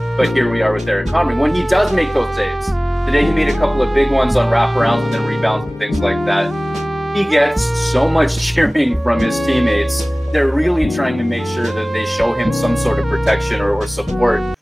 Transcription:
Already playing: A#1
0.00 A#4
0.20 F3 A#3 D4 G4, snare, hi-hat pedal
0.78 snare
1.05 F1 A4, brush sweep, snare
1.86 snare, hi-hat pedal
1.91 G4
2.67 F1, brush sweep
2.72 F4
3.22 F3 G#3 D#4 G5
3.48 snare, hi-hat pedal
3.54 G#4
4.29 A#1, brush sweep
4.35 G4
4.79 D3
4.84 G#3 C4
4.90 G4 A#4
5.11 snare, hi-hat pedal
5.67 muted upright bass stroke
5.89 D#2 D#3 G3
5.93 D4, brush sweep, snare
5.98 F4
6.51 G4
6.74 snare, hi-hat pedal
7.31 A4
7.55 A#1 A#4, brush sweep
8.37 snare, hi-hat pedal
8.65 D#2
8.91 D2 C#5
9.15 E3
9.19 C#2 B3 C#4, brush sweep, snare
9.26 G#4
9.99 B4, snare, hi-hat pedal
10.28 C#5
10.56 D#5
10.82 F#2 E3 A#3 D4, brush sweep
10.87 F#4
11.39 A4
11.64 C5, snare, hi-hat pedal
12.19 C2
12.44 B1 D#3 B3, brush sweep
12.49 C#4 A#4 C#5
13.03 A#4
13.26 snare, hi-hat pedal
13.80 snare
14.07 F#1 F#3 B3 F#4, brush sweep, snare

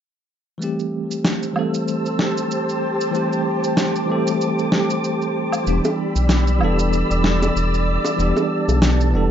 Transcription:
0.58 E3 G3 A3 G4 C5 A5 E6, cabasa
0.62 C4 G4
0.79 cabasa
1.11 cabasa
1.25 snare, cabasa
1.43 cabasa
1.53 E3 G3 A3, low woodblock
1.57 C4 A4
1.74 cabasa
1.88 cabasa
2.06 cabasa
2.19 snare
2.37 cabasa
2.51 cabasa
2.69 cabasa
3.01 cabasa
3.11 E3 G3 A3 D6, cabasa
3.15 C4 G4
3.33 cabasa
3.64 cabasa
3.77 snare, cabasa
3.96 cabasa
4.06 E3 G3 A3
4.10 C4 A4
4.27 cabasa
4.41 cabasa
4.59 cabasa
4.72 snare
4.90 cabasa
5.04 cabasa
5.22 cabasa
5.52 cabasa, low woodblock
5.64 E1 E3 G3 B3 D5 B5 E6, cabasa
5.68 D4 G4
5.84 high bongo, cabasa
6.16 B1, cabasa
6.29 snare, cabasa
6.47 cabasa
6.59 E1 E3 G3 B3, low woodblock
6.63 D4 A4
6.79 cabasa
6.93 cabasa
7.10 E1, cabasa
7.24 snare
7.42 high bongo, cabasa
7.56 E1, cabasa
7.74 cabasa
8.05 high bongo, cabasa
8.16 E1 E3 G3 B3 A5, cabasa
8.21 D4 G4
8.37 high bongo, cabasa
8.68 B1, high bongo, cabasa
8.82 snare, cabasa
9.00 cabasa
9.11 E1 E3 G3 B3
9.15 D4 A4

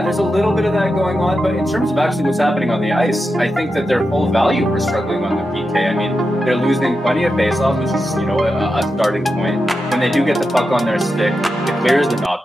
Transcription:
Already playing: C3 D#4
0.06 F2 D#3 F3 G3 D#4 G4 C5 G5 C6
0.50 G4
0.93 D#4
1.15 G4
1.38 C6
1.59 D#4
1.81 F3 G#3 D#4 F4 G#4 D#5 G#5
2.25 G#5
2.47 D#4
2.68 F4
2.91 G#5
3.12 D#4
3.34 F4
3.56 F2 A#2 F3 G3 D4 G4 A#4 F5 G5
4.00 G4
4.44 F4
4.66 G4
4.88 F5
5.09 F4
5.31 C3 G#3 D#4 F4 G#4 D#5 G#5
5.75 G#5
5.97 D#4
6.19 F4
6.41 G#5
6.63 D#4
6.84 F4
7.07 F2 C3 D#3 F3 G3 D#4 G4 C5 G5 C6
7.51 G4
7.94 D#4
8.16 G4
8.39 C6
8.60 D#4
8.82 C3 F3 G#3 D#4 F4, closed hi-hat
9.04 closed hi-hat
9.25 G#5, closed hi-hat
9.48 D#4
9.69 F4, clap, closed hi-hat
9.92 G#5, closed hi-hat
10.13 D#4, closed hi-hat
10.35 F4, closed hi-hat
10.43 closed hi-hat
10.50 closed hi-hat
10.57 D3 G3 A#3 F5, closed hi-hat
10.79 closed hi-hat
11.01 G4, closed hi-hat
11.45 F4, clap, closed hi-hat
11.66 G4, closed hi-hat
11.88 F5, closed hi-hat
12.10 F4, closed hi-hat
12.18 closed hi-hat

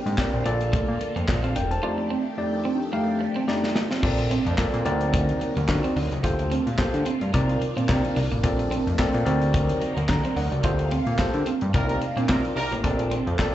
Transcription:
Already playing: D3 A#3 C4 G4
0.06 G#2, closed hi-hat
0.18 C4 G4 A#4 D5, kick, snare, clap
0.33 A#1
0.45 A#1 A#3 F4 A4 D5, closed hi-hat
0.61 closed hi-hat
0.73 A3, kick, closed hi-hat
0.88 A#2
1.01 muted clean electric guitar stroke, closed hi-hat
1.16 F2 A#3, closed hi-hat
1.28 A#1 F4 D5, muted clean electric guitar stroke, kick, snare, clap
1.44 C4 A4 F5, closed hi-hat
1.56 E1 D4 A#4 G5, closed hi-hat
1.71 C5 A5, closed hi-hat
1.82 F2 D#3 A3 D4 D#4 F4 G4 D5
1.98 muted clean electric guitar stroke
2.10 C4
2.37 F2 A3 D#4 G4 D5
2.65 C4
2.92 F2 A3 D#4 G4 F5
3.21 muted clean electric guitar stroke
3.36 C4
3.47 F2 A3 D#4 G4 D5, muted clean electric guitar stroke, snare
3.64 snare
3.76 D#4, snare
3.91 C4, snare
4.02 A#1 C3 A3 A#3 C4 D4 F4 A4 A#4 D5, kick, crash
4.18 muted clean electric guitar stroke, closed hi-hat
4.31 C4, closed hi-hat
4.46 F2, closed hi-hat
4.57 A#2 C4 F4 A4 A#4 D5, kick, snare, clap
4.73 A#2, closed hi-hat
4.85 D2 F#3 A#3 C4 D#4 F#4 A#4 D5, closed hi-hat
5.01 closed hi-hat
5.14 A3, kick, closed hi-hat
5.29 closed hi-hat
5.41 muted clean electric guitar stroke, closed hi-hat
5.56 D2 A#3, closed hi-hat
5.68 D3 C4 D#4 F#4 A#4 D5, muted clean electric guitar stroke, kick, snare, clap
5.84 C4, closed hi-hat
5.96 D2 D4, open hi-hat
6.12 C#2, closed hi-hat
6.23 D2 A3 A#3 F4 G4 A4 C5, kick, closed hi-hat
6.39 muted clean electric guitar stroke, closed hi-hat
6.51 C4, closed hi-hat
6.67 A#2, closed hi-hat
6.78 D3 A#3 F4 G4 A4 C5, kick, snare, clap
6.94 D3, closed hi-hat
7.06 C4, closed hi-hat
7.21 G2, closed hi-hat
7.33 C2 D#3 A#3 C4 D4 D#4 F4 A#4 D5, kick, closed hi-hat
7.49 closed hi-hat
7.62 muted clean electric guitar stroke, closed hi-hat
7.77 A#2 C4, closed hi-hat
7.88 C3 C4 D#4 F4 A#4 D5, muted clean electric guitar stroke, kick, snare, clap
8.05 closed hi-hat
8.16 C2 D4, open hi-hat
8.32 A1 A#3, closed hi-hat
8.43 A#1 C3 A3 A#3 C4 F4 A4 A#4 D5, kick, closed hi-hat
8.59 muted clean electric guitar stroke, closed hi-hat
8.71 C4, closed hi-hat
8.87 F2, closed hi-hat
8.98 A#2 C4 F4 A4 A#4 D5, kick, snare, clap
9.14 A#2, closed hi-hat
9.25 D2 F#3 C4 D#4 F#4 A#4 D5, closed hi-hat
9.42 closed hi-hat
9.54 A3, kick, closed hi-hat
9.69 closed hi-hat
9.82 muted clean electric guitar stroke, closed hi-hat
9.96 D2 A#3, closed hi-hat
10.09 D3 D5 A#5, muted clean electric guitar stroke, kick, snare, clap
10.25 C4, closed hi-hat
10.36 D2 D4 A#4 F#5, open hi-hat
10.52 C#2 F#4 D5, closed hi-hat
10.63 D2 A3 A#3 F4 G4 A4 C5, kick, closed hi-hat
10.79 muted clean electric guitar stroke, closed hi-hat
10.91 C4, closed hi-hat
11.07 A#2, closed hi-hat
11.18 D3 A#3 F4 G4 A4 C5, kick, snare, clap
11.34 D3, closed hi-hat
11.46 C4, closed hi-hat
11.61 G2, closed hi-hat
11.73 C2 D#3 A#3 C4 D4 D#4 F4 G4 A#4 D5, kick, closed hi-hat
11.89 F4 G4 A#4, closed hi-hat
12.02 muted clean electric guitar stroke, closed hi-hat
12.16 A#2 C4, closed hi-hat
12.29 C3 C4 D#4 F4 G4 A#4 D5, muted clean electric guitar stroke, kick, snare, clap
12.45 closed hi-hat
12.56 C2 D4 F4 G4 A#4, open hi-hat
12.71 A1 A#3, closed hi-hat
12.83 A#1 C3 A3 A#3 C4 F4 A4 A#4 D5, kick, closed hi-hat
12.99 muted clean electric guitar stroke, closed hi-hat
13.11 C4, closed hi-hat
13.27 F2, closed hi-hat
13.39 A#2 C4 F4 A4 A#4 D5, kick, snare, clap

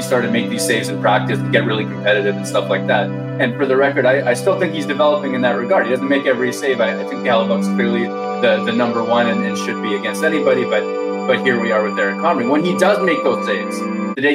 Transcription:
Already playing: C3 G3 C4 D4 B4 E5
4.03 G3 D6
5.56 A4
5.88 F#5
11.92 A3
12.19 C5
12.45 E4

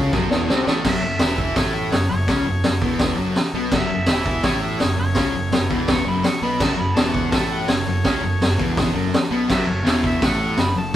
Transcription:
Already playing: C#2 C#3 C#4 F#4 A4 C#5
0.12 F#1 F#2 F#3, kick, snare
0.30 E1 E2 E3, snare
0.48 C2 C3 C4, snare
0.67 A1 A2 A3, snare
0.84 F#1 F#2 F#3 F#4 A4 C#5 E5, kick, snare, crash
1.01 F#1 F#2
1.19 E1 E2 E3, snare, open hi-hat
1.38 kick
1.56 A1 A2 A3 C#5, kick, snare, open hi-hat
1.74 E5
1.91 F#1 F#2 C#5, snare, open hi-hat
2.09 F#1 F#2 C#5
2.28 C#2 C#3 C#4, kick, snare, open hi-hat
2.45 F#1 F#2
2.63 F#1 F#2, snare, open hi-hat
2.82 E1 E2 E3, kick
2.99 kick, snare, open hi-hat
3.16 F#1 F#2 F#3
3.36 snare, open hi-hat
3.54 B1 B2 B3
3.72 F#1 F#2 F#3 F#4 A4 E5, kick, snare, crash
3.90 F#1 F#2
4.06 E1 E2 E3, snare, open hi-hat
4.26 kick
4.43 A1 A2 A3 C#5, kick, snare, open hi-hat
4.64 E5
4.80 F#1 F#2 C#5, snare, open hi-hat
4.97 F#1 F#2 C#5
5.15 C#2 C#3 C#4, kick, snare, open hi-hat
5.34 F#1 F#2
5.52 F#1 F#2, snare, open hi-hat
5.70 E1 E2 E3, kick
5.88 C#6, kick, snare, open hi-hat
6.06 F#1 F#2 F#3 B5
6.24 C#6, snare, open hi-hat
6.42 B1 B2 B3 B5
6.59 F#1 F#2 F#3 F#4 A4 C#5 A5, kick, snare, crash
6.77 F#1 F#2 B5
6.95 E1 E2 E3 A5, snare, open hi-hat
7.14 F#5, kick
7.31 A1 A2 A3 A5, kick, snare, open hi-hat
7.52 F#5
7.68 F#1 F#2 C#5, snare, open hi-hat
7.87 F#1 F#2
8.04 C#2 C#3 C#4, kick, snare, open hi-hat
8.22 F#1 F#2
8.40 F#1 F#2, snare, open hi-hat
8.58 E1 E2 E3, kick
8.77 kick, snare, open hi-hat
8.95 F#1 F#2 F#3
9.14 snare, open hi-hat
9.31 B1 B2 B3
9.47 F#1 F#2 F#3 F#4 A4 C#5, kick, snare, crash
9.51 E5
9.68 F#1 F#2 C#5
9.84 E1 E2 E3, snare, open hi-hat
10.04 E5, kick
10.21 A1 A2 A3, kick, snare, open hi-hat
10.25 F#5
10.57 F#1 F#2, snare, open hi-hat
10.61 B5
10.76 F#1 F#2 A5

